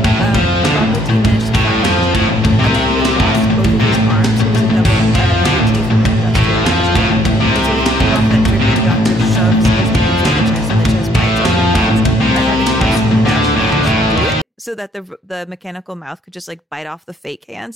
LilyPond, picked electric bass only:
\new Staff \with { instrumentName = "Picked electric bass" } { \clef bass \time 4/4 \key a \minor \tempo 4 = 100 a,,16 a,,16 f,8 d,16 a,,8 a,,16 a,,8 a,,8 f,8 a,,16 a,,16 | a,,16 c,4 a,,16 a,,16 a,,16 a,,16 c,16 a,,16 a,,8 a,,16 a,,16 a,,16 | a,,16 a,,16 f,8 d,16 a,,8 a,,16 a,,8 a,,8 f,8 a,,16 a,,16 | a,,16 c,4 a,,16 a,,16 a,,16 a,,16 c,16 a,,16 a,,8 a,,16 a,,16 a,,16 |
a,,16 a,,16 f,8 d,16 a,,8 a,,16 a,,8 a,,8 f,8 a,,16 a,,16 | a,,16 c,4 a,,16 a,,16 a,,16 d,8 a,,16 d,16 a,,8 dis,8 | }